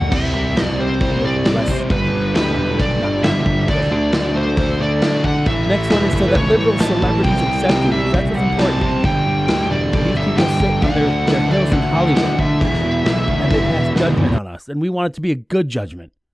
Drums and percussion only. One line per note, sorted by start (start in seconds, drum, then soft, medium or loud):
0.00 floor tom medium
0.12 kick loud
0.12 crash loud
0.12 crash medium
0.24 snare soft
0.57 snare loud
0.57 crash medium
1.01 kick loud
1.01 crash medium
1.45 snare loud
1.45 crash medium
1.68 kick medium
1.90 kick loud
1.90 crash medium
2.35 snare loud
2.35 crash medium
2.80 kick medium
2.80 crash medium
3.24 snare loud
3.24 crash medium
3.46 kick medium
3.68 kick loud
3.68 crash medium
3.81 snare soft
4.12 snare loud
4.12 crash medium
4.57 kick loud
4.57 crash medium
5.02 snare loud
5.02 crash medium
5.24 kick medium
5.46 kick loud
5.46 crash medium
5.90 snare loud
5.90 crash medium
6.13 kick medium
6.35 kick loud
6.35 crash medium
6.80 snare loud
6.80 crash medium
7.02 kick medium
7.24 kick loud
7.24 crash medium
7.36 snare soft
7.69 snare loud
7.69 crash medium
8.14 kick loud
8.14 crash medium
8.59 snare loud
8.59 crash medium
8.81 kick medium
9.04 kick loud
9.04 crash medium
9.48 snare loud
9.48 crash medium
9.93 kick loud
9.93 crash medium
10.38 snare loud
10.38 crash medium
10.60 kick medium
10.82 kick loud
10.82 crash medium
11.27 snare loud
11.27 crash medium
11.72 kick loud
11.72 crash medium
12.16 snare loud
12.16 crash medium
12.39 kick medium
12.61 kick medium
12.61 crash medium
12.74 snare soft
13.06 snare loud
13.06 crash medium
13.28 kick medium
13.51 kick loud
13.51 crash medium
13.96 snare medium
14.07 high tom medium
14.17 mid tom medium
14.29 floor tom medium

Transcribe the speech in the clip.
I don't know. It'll make him less not happy, I guess. Next one is so that liberal celebrities accept you, because that's what's important. These people sit on their, their hills in Hollywood and they pass judgment on us, and we want it to be a good judgment.